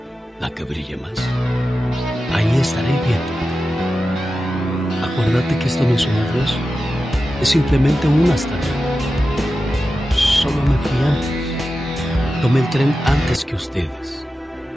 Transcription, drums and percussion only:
7.13 kick, closed hi-hat
7.51 closed hi-hat
7.69 kick
7.89 snare, closed hi-hat
8.26 closed hi-hat
8.62 closed hi-hat
9.00 closed hi-hat
9.18 kick
9.37 snare, closed hi-hat
9.74 kick, closed hi-hat
10.11 kick, closed hi-hat
10.48 closed hi-hat
10.67 kick
10.84 snare, closed hi-hat
11.22 closed hi-hat
11.59 closed hi-hat
11.96 closed hi-hat
12.15 kick
13.07 kick, crash

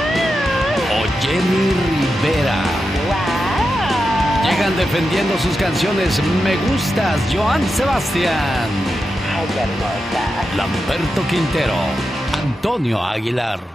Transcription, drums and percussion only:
0.15 snare, crash
0.46 kick, crash
0.61 kick
0.77 snare, crash
1.08 kick, crash
1.39 snare, crash
1.70 kick, crash
1.86 kick
2.02 snare, crash
2.18 snare
2.34 kick, crash
2.65 snare, crash
2.96 kick, crash
3.11 kick
3.27 snare, crash
3.58 kick, crash
3.90 snare, crash
4.20 kick, crash
4.36 kick
4.51 snare, crash
4.82 kick, crash
5.13 snare, crash
5.44 kick, crash
5.59 kick
5.75 snare, crash
6.06 kick, snare
6.22 snare
6.37 high tom
6.53 high tom
6.68 kick, mid tom
6.84 mid tom
6.99 floor tom
7.15 floor tom
7.30 kick, open hi-hat
7.62 snare, open hi-hat
7.77 kick
7.92 kick, open hi-hat
8.24 snare, open hi-hat
8.40 kick
8.55 kick, open hi-hat
8.86 snare, open hi-hat
9.02 kick
9.17 kick, open hi-hat
9.49 snare, open hi-hat
9.64 kick
9.80 kick, open hi-hat
10.11 snare, open hi-hat
10.27 kick
10.43 kick, open hi-hat
10.74 snare, open hi-hat
10.89 kick
11.05 kick, open hi-hat
11.35 snare, open hi-hat
11.51 kick
11.66 kick, open hi-hat
11.98 snare, open hi-hat
12.14 snare
12.28 kick, crash

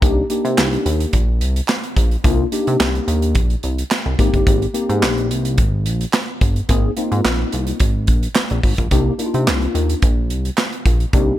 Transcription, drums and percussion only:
0.02 kick, closed hi-hat
0.30 closed hi-hat
0.45 closed hi-hat
0.58 snare, clap
0.73 closed hi-hat
0.86 closed hi-hat
1.00 closed hi-hat
1.13 kick, closed hi-hat
1.41 closed hi-hat
1.56 closed hi-hat
1.68 snare, clap
1.70 clap
1.83 closed hi-hat
1.97 kick, closed hi-hat
2.11 closed hi-hat
2.24 kick, closed hi-hat
2.52 closed hi-hat
2.67 closed hi-hat
2.80 snare, clap
2.95 closed hi-hat
3.08 closed hi-hat
3.22 closed hi-hat
3.35 kick, closed hi-hat
3.50 closed hi-hat
3.63 closed hi-hat
3.78 closed hi-hat
3.91 snare, clap
4.19 kick, closed hi-hat
4.34 kick, closed hi-hat
4.47 kick, closed hi-hat
4.62 closed hi-hat
4.74 closed hi-hat
4.89 closed hi-hat
5.03 snare, clap
5.18 closed hi-hat
5.31 closed hi-hat
5.45 closed hi-hat
5.58 kick, closed hi-hat
5.86 closed hi-hat
6.01 closed hi-hat
6.13 snare, clap
6.41 kick, closed hi-hat
6.56 closed hi-hat
6.69 kick, closed hi-hat
6.97 closed hi-hat
7.12 closed hi-hat
7.25 snare, clap
7.52 closed hi-hat
7.67 closed hi-hat
7.80 kick, closed hi-hat
8.07 kick, closed hi-hat
8.23 closed hi-hat
8.35 snare, clap
8.50 closed hi-hat
8.63 kick, open hi-hat
8.78 kick, closed hi-hat
8.91 kick, closed hi-hat
9.19 closed hi-hat
9.34 closed hi-hat
9.47 snare, clap
9.62 closed hi-hat
9.75 closed hi-hat
9.89 closed hi-hat
10.02 kick, closed hi-hat
10.30 closed hi-hat
10.45 closed hi-hat
10.57 snare, clap
10.72 closed hi-hat
10.86 kick, closed hi-hat
11.00 closed hi-hat
11.13 kick, closed hi-hat

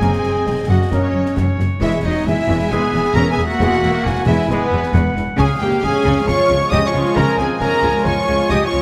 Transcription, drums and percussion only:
0.02 concert bass drum, snare
0.13 snare
0.24 snare
0.47 concert bass drum, snare
0.92 concert bass drum, snare
1.26 snare
1.37 concert bass drum, snare
1.60 snare
1.82 concert bass drum, snare, crash
2.27 concert bass drum, snare
2.72 concert bass drum, snare
2.94 snare
3.05 snare
3.16 concert bass drum, snare
3.39 snare
3.50 snare
3.61 concert bass drum, snare
3.73 snare
3.83 snare
4.06 concert bass drum, snare
4.50 concert bass drum, snare
4.83 snare
4.95 concert bass drum, snare
5.17 snare
5.39 concert bass drum, snare, crash
5.84 concert bass drum, snare
6.28 concert bass drum, snare
6.50 snare
6.61 snare
6.72 concert bass drum, snare
6.94 snare
7.06 snare
7.17 concert bass drum, snare
7.28 snare
7.38 snare
7.61 concert bass drum, snare
8.06 concert bass drum, snare
8.39 snare
8.50 concert bass drum, snare
8.72 snare

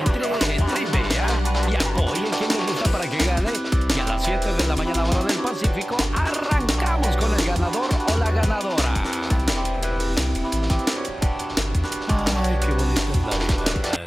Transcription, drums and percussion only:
0.06 kick, closed hi-hat, ride
0.23 closed hi-hat, ride
0.32 snare
0.41 snare, closed hi-hat, ride
0.58 kick, closed hi-hat, ride
0.68 snare
0.76 closed hi-hat, ride
0.85 snare
0.93 kick, closed hi-hat, ride
1.03 snare
1.10 snare, closed hi-hat, ride
1.19 snare
1.28 snare, closed hi-hat, ride
1.45 closed hi-hat, ride
1.54 snare, ride
1.63 closed hi-hat
1.71 ride
1.80 snare, closed hi-hat, ride
1.97 kick, closed hi-hat, ride
2.07 snare
2.15 closed hi-hat, ride
2.25 snare
2.32 snare, closed hi-hat, ride
2.41 snare, ride
2.50 snare, closed hi-hat, ride
2.59 snare, ride
2.67 snare, closed hi-hat, ride
2.76 snare, ride
2.84 kick, closed hi-hat, crash, ride
3.02 closed hi-hat, ride
3.11 snare
3.19 snare, closed hi-hat, ride
3.37 kick, closed hi-hat, ride
3.46 snare
3.55 closed hi-hat, ride
3.64 snare
3.72 kick, closed hi-hat, ride
3.81 closed hi-hat
3.89 snare, closed hi-hat, ride
4.00 snare
4.07 closed hi-hat, ride
4.24 closed hi-hat, ride
4.42 closed hi-hat, open hi-hat
4.59 snare, closed hi-hat, ride
4.77 closed hi-hat, ride
4.94 closed hi-hat, ride
5.04 snare
5.12 kick, snare, closed hi-hat, ride
5.21 closed hi-hat
5.29 snare, closed hi-hat, ride
5.39 ride
5.47 closed hi-hat, ride
5.64 kick, closed hi-hat, ride
5.81 closed hi-hat, ride
5.91 snare
5.99 snare, closed hi-hat, ride
6.16 kick, closed hi-hat, ride
6.26 snare
6.34 closed hi-hat, ride
6.43 snare
6.51 kick, closed hi-hat, ride
6.60 closed hi-hat
6.69 snare, closed hi-hat, ride
6.78 snare
6.86 closed hi-hat, ride
7.03 closed hi-hat, ride
7.21 closed hi-hat, open hi-hat
7.38 snare, closed hi-hat, ride
7.56 kick, closed hi-hat, ride
7.73 closed hi-hat, ride
7.82 snare
7.90 kick, snare, closed hi-hat, ride
8.00 closed hi-hat
8.07 snare, closed hi-hat, ride
8.17 kick, ride
8.26 closed hi-hat, ride
8.43 kick, closed hi-hat, ride
8.61 closed hi-hat, ride
8.69 snare
8.78 snare, closed hi-hat, ride
8.95 kick, closed hi-hat, ride
9.05 snare
9.13 closed hi-hat, ride
9.22 snare
9.30 kick, closed hi-hat, ride
9.40 closed hi-hat
9.48 snare, closed hi-hat, ride
9.57 snare
9.65 closed hi-hat, ride
9.83 closed hi-hat, ride
10.00 closed hi-hat, open hi-hat
10.17 snare, closed hi-hat, ride
10.35 closed hi-hat, ride
10.52 closed hi-hat, ride
10.62 snare
10.70 kick, snare, closed hi-hat, ride
10.79 closed hi-hat
10.87 snare, closed hi-hat, ride
10.96 ride
11.05 closed hi-hat, ride
11.22 kick, closed hi-hat, ride
11.39 closed hi-hat, ride
11.49 snare
11.57 snare, closed hi-hat, ride
11.74 kick, closed hi-hat, ride
11.84 snare
11.92 closed hi-hat, ride
12.01 snare
12.09 kick, closed hi-hat, ride
12.19 closed hi-hat
12.26 snare, closed hi-hat, ride
12.36 snare
12.44 closed hi-hat, ride
12.62 closed hi-hat, ride
12.71 closed hi-hat
12.78 closed hi-hat, open hi-hat
12.96 snare, closed hi-hat, ride
13.14 kick, closed hi-hat, ride
13.31 snare, closed hi-hat, ride
13.40 snare, ride
13.49 kick, snare, closed hi-hat, ride
13.58 closed hi-hat
13.66 snare, closed hi-hat, ride
13.76 kick, closed hi-hat, ride
13.84 snare, closed hi-hat, ride
13.93 snare

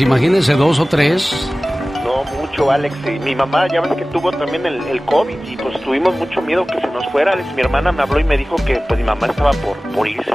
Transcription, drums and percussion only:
7.63 kick
8.11 kick
8.58 cross-stick, snare
8.90 kick
9.21 snare
9.38 kick
9.53 cross-stick, snare

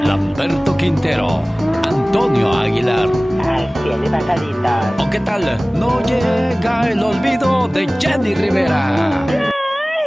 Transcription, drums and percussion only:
0.05 pandeiro
0.21 pandeiro
0.35 pandeiro
0.50 pandeiro
0.67 pandeiro
0.83 pandeiro
0.97 pandeiro
1.12 pandeiro
1.29 pandeiro
1.45 pandeiro
1.59 pandeiro
1.73 pandeiro
1.90 pandeiro
2.06 pandeiro
2.20 pandeiro
2.35 pandeiro
2.52 pandeiro
2.68 pandeiro
2.82 pandeiro
2.97 pandeiro
3.14 pandeiro
3.30 pandeiro
3.43 pandeiro
3.58 pandeiro
3.75 pandeiro
3.92 pandeiro
4.05 pandeiro
4.20 pandeiro
4.37 pandeiro
4.53 pandeiro
4.67 pandeiro
4.82 pandeiro
4.98 pandeiro
5.14 pandeiro
5.28 pandeiro
5.42 pandeiro
5.59 pandeiro
5.75 pandeiro
5.89 pandeiro
6.04 pandeiro
6.20 pandeiro
6.36 pandeiro
6.51 pandeiro
6.65 pandeiro
6.83 pandeiro
6.98 pandeiro
7.12 pandeiro
7.27 pandeiro
7.44 pandeiro
7.60 pandeiro
7.74 pandeiro
7.88 pandeiro
8.06 pandeiro
8.22 pandeiro
8.36 pandeiro
8.50 pandeiro
8.68 pandeiro
8.83 pandeiro
8.97 pandeiro
9.12 pandeiro
9.28 pandeiro
9.44 pandeiro

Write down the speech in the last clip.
Lamberto Quintero. Antonio Aguilar. Ay, bien y pasaditos. ¿O qué tal? No llega el olvido de Jenny Rivera.